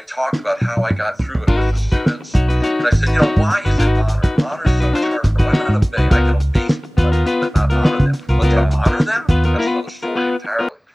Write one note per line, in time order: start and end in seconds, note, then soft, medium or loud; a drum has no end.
0.33 snare soft
0.61 high tom medium
0.77 high tom medium
0.90 mid tom medium
1.19 floor tom medium
1.35 floor tom medium
1.47 1.86 G#1 loud
1.47 1.68 D#4 medium
1.47 1.69 F#4 loud
1.47 1.69 B4 medium
1.47 kick loud
1.47 crash medium
1.76 muted clean electric guitar stroke soft
1.76 closed hi-hat medium
1.92 2.04 D#4 soft
1.92 2.05 F#4 soft
1.92 2.06 B4 medium
1.92 kick medium
1.92 snare soft
1.92 closed hi-hat soft
2.06 snare loud
2.21 muted clean electric guitar stroke soft
2.34 2.60 B1 medium
2.34 2.49 D#4 medium
2.34 2.49 F#4 medium
2.34 2.48 C#5 medium
2.34 kick medium
2.34 snare soft
2.34 closed hi-hat medium
2.49 2.61 D#4 soft
2.49 2.62 F#4 medium
2.49 2.64 B4 medium
2.49 closed hi-hat medium
2.62 2.83 D#4 medium
2.62 2.83 F#4 medium
2.62 2.84 C#5 medium
2.62 closed hi-hat medium
2.79 snare soft
2.92 3.18 G#1 medium
2.92 muted clean electric guitar stroke soft
2.92 kick medium
2.92 snare soft
2.92 closed hi-hat medium
3.07 3.20 D#4 soft
3.07 3.21 F#4 medium
3.07 3.22 B4 medium
3.07 closed hi-hat soft
3.21 3.41 D#4 medium
3.21 3.42 F#4 medium
3.21 3.42 C#5 medium
3.21 snare medium
3.36 3.49 G#2 medium
3.36 kick medium
3.36 closed hi-hat soft
3.50 muted clean electric guitar stroke soft
3.50 snare soft
3.50 closed hi-hat medium
3.65 3.78 G1 medium
3.65 3.77 D#4 soft
3.65 3.78 F#4 soft
3.65 3.79 B4 medium
3.65 closed hi-hat medium
3.78 4.18 G#1 loud
3.78 4.00 D#4 medium
3.78 4.00 F#4 medium
3.78 4.00 B4 medium
3.78 closed hi-hat medium
3.95 closed hi-hat soft
4.08 muted clean electric guitar stroke soft
4.08 closed hi-hat medium
4.23 4.35 D#4 soft
4.23 4.36 F#4 medium
4.23 4.37 B4 soft
4.23 kick medium
4.23 snare soft
4.23 closed hi-hat medium
4.36 muted clean electric guitar stroke soft
4.36 snare loud
4.52 muted clean electric guitar stroke soft
4.52 closed hi-hat soft
4.65 4.91 B1 medium
4.65 4.81 D#4 medium
4.65 4.80 F#4 medium
4.65 4.80 C#5 medium
4.65 kick medium
4.65 closed hi-hat medium
4.80 4.92 D#4 soft
4.80 4.93 F#4 soft
4.80 4.95 B4 medium
4.80 snare soft
4.80 closed hi-hat medium
4.93 5.15 D#4 medium
4.93 5.16 F#4 medium
4.93 5.16 C#5 medium
4.93 closed hi-hat medium
5.11 closed hi-hat soft
5.23 5.49 G#1 medium
5.23 muted clean electric guitar stroke soft
5.23 kick medium
5.23 snare soft
5.23 closed hi-hat medium
5.39 5.51 D#4 medium
5.39 5.52 F#4 medium
5.39 5.53 B4 medium
5.39 kick medium
5.39 closed hi-hat soft
5.52 5.73 D#4 medium
5.52 5.73 F#4 medium
5.52 5.73 C#5 medium
5.52 snare loud
5.69 5.80 G#2 medium
5.69 snare soft
5.81 muted clean electric guitar stroke soft
5.81 kick medium
5.81 closed hi-hat medium
5.97 6.09 C2 medium
5.97 6.10 D#4 soft
5.97 6.11 F#4 medium
5.97 6.12 B4 medium
5.97 closed hi-hat medium
6.11 6.49 C#2 loud
6.11 6.31 B3 medium
6.11 6.31 F4 medium
6.11 6.31 A#4 medium
6.11 kick loud
6.11 closed hi-hat medium
6.27 closed hi-hat soft
6.40 muted clean electric guitar stroke soft
6.40 closed hi-hat medium
6.55 6.67 B3 soft
6.55 6.68 F4 medium
6.55 6.68 A#4 medium
6.55 kick medium
6.55 snare soft
6.55 closed hi-hat medium
6.69 snare loud
6.84 muted clean electric guitar stroke soft
6.84 closed hi-hat soft
6.97 7.23 D#2 medium
6.97 7.12 B3 medium
6.97 7.12 F4 medium
6.97 7.11 B4 medium
6.97 kick medium
6.97 snare soft
6.97 closed hi-hat medium
7.12 7.24 B3 soft
7.12 7.25 F4 medium
7.12 7.27 A#4 medium
7.12 closed hi-hat medium
7.26 7.46 B3 medium
7.26 7.46 F4 medium
7.26 7.47 B4 medium
7.26 closed hi-hat medium
7.42 snare soft
7.42 closed hi-hat soft
7.55 7.80 C#2 medium
7.55 muted clean electric guitar stroke soft
7.55 kick medium
7.55 snare soft
7.55 closed hi-hat medium
7.70 7.82 B3 medium
7.70 7.83 F4 medium
7.70 7.85 A#4 medium
7.70 closed hi-hat medium
7.83 8.04 B3 medium
7.83 8.04 F4 medium
7.83 8.05 B4 medium
7.83 snare loud
8.00 8.12 C#3 loud
8.00 kick medium
8.00 closed hi-hat soft
8.13 muted clean electric guitar stroke soft
8.13 snare soft
8.13 closed hi-hat medium
8.29 8.40 C2 medium
8.29 8.41 B3 soft
8.29 8.42 F4 medium
8.29 8.43 A#4 medium
8.29 closed hi-hat medium
8.42 8.80 C#2 loud
8.42 8.62 B3 medium
8.42 8.63 F4 medium
8.42 8.63 A#4 medium
8.42 closed hi-hat medium
8.58 closed hi-hat soft
8.71 muted clean electric guitar stroke soft
8.71 closed hi-hat medium
8.85 9.00 B3 soft
8.85 9.01 F4 soft
8.85 9.01 A#4 medium
8.85 kick loud
8.85 snare soft
8.85 closed hi-hat medium
9.00 muted clean electric guitar stroke soft
9.00 snare loud
9.15 muted clean electric guitar stroke soft
9.15 closed hi-hat soft
9.29 9.54 D#2 medium
9.29 9.45 B3 medium
9.29 9.45 F4 medium
9.29 9.45 B4 medium
9.29 kick medium
9.29 closed hi-hat medium
9.44 9.57 B3 medium
9.44 9.58 F4 medium
9.44 9.59 A#4 medium
9.44 snare soft
9.44 closed hi-hat medium
9.58 9.78 B3 medium
9.58 9.79 F4 medium
9.58 9.79 B4 medium
9.87 muted clean electric guitar stroke soft
10.03 10.14 B3 soft
10.03 10.15 F4 soft
10.03 10.16 A#4 medium
10.15 10.35 B3 medium
10.15 10.35 F4 medium
10.15 10.36 B4 medium
10.44 muted clean electric guitar stroke soft
10.59 10.69 B3 soft
10.59 10.69 F4 medium
10.59 10.69 A#4 medium